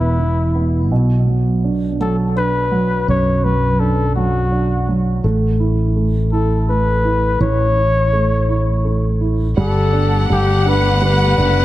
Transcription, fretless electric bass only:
Already playing: E1
0.91 B1
3.08 B1
5.24 A1
7.40 A1
9.57 G1
10.30 G1
11.38 F#1

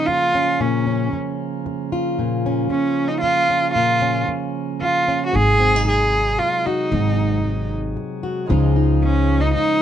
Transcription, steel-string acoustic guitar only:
Already playing: C#4
0.08 muted steel-string acoustic guitar stroke
0.35 C#4
0.60 A#2
0.87 C#4
1.13 muted steel-string acoustic guitar stroke
1.66 muted steel-string acoustic guitar stroke
1.92 F4
2.19 A#2
2.46 C#4
2.70 muted steel-string acoustic guitar stroke
3.22 muted steel-string acoustic guitar stroke
3.50 C#4
3.76 A#2
4.02 C#4
4.28 muted steel-string acoustic guitar stroke
4.81 muted steel-string acoustic guitar stroke
5.08 C#4
5.33 G#2
5.60 C4
5.76 D#4
5.88 muted steel-string acoustic guitar stroke
6.40 muted steel-string acoustic guitar stroke
6.67 F#4
6.92 G#2
7.19 D#4
7.44 muted steel-string acoustic guitar stroke
7.97 muted steel-string acoustic guitar stroke
8.23 F#4
8.49 C#3 F3 G#3 D#4 F4
8.76 D#4
9.02 muted steel-string acoustic guitar stroke
9.56 muted steel-string acoustic guitar stroke

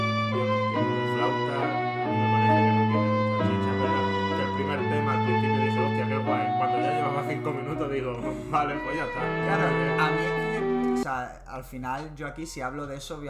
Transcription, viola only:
0.33 F#4
0.75 D#4
1.19 D#4
1.62 D#4
2.05 D#4
2.49 D#4
2.94 D#4
3.39 E4
3.83 E4
4.30 E4
4.78 F#4
5.26 F#4
5.77 F#4
6.26 D#4
6.77 D#4
7.26 D#4
7.75 D#4
8.22 D#4
8.72 D#4
9.18 E3
10.58 B3

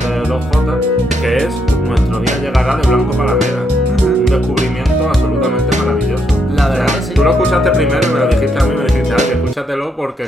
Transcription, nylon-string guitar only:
Already playing: B2 A#3 D#4
0.24 F#3
0.82 F#3
1.11 A#3
1.39 F#3
1.68 A#3
1.97 D#4
2.25 F#3
2.55 D#4
2.84 B2
3.12 F#3
3.70 F#3
3.98 A#3
4.28 D#4
4.57 F#3
4.85 D#4
5.43 F#3
5.72 G#3
6.01 F#3
6.30 G#3
6.59 D#4
6.87 F#3
7.17 B2
7.46 B2
7.75 E3
8.02 G#3
8.32 E3
8.61 G#3
8.90 C#4
9.06 D#4
9.18 E3
9.47 D#4

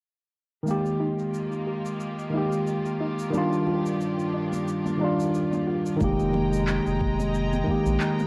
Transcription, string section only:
0.67 D#3 G#3 A#3 F4 G4
3.33 G2 D4
6.00 G#3 D#5 G5 A#5

